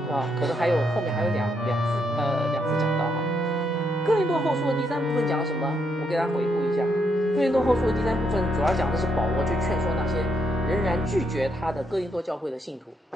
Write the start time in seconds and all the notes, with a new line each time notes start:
Already playing: F#4
0.01 B2
0.54 A#2 D#5
1.05 G#2
1.55 A#2 D5
2.07 D3
2.61 D#3 B4
3.15 F3
3.71 D#3
4.29 C#3
4.87 D3 A#4
5.51 D#3
6.14 F3 G#4
6.83 F#3
7.51 D#1 D#2 A#2 F#3 A#3 D#4 F#4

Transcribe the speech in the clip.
啊，可能还有后面还有两两次呃两次讲到哈。哥林多后书的第三部分讲了什么？我给大家回顾一下。哥林多后书的第三部分主要讲的是保罗去劝说那些。仍然拒绝他的哥林多教会的信徒，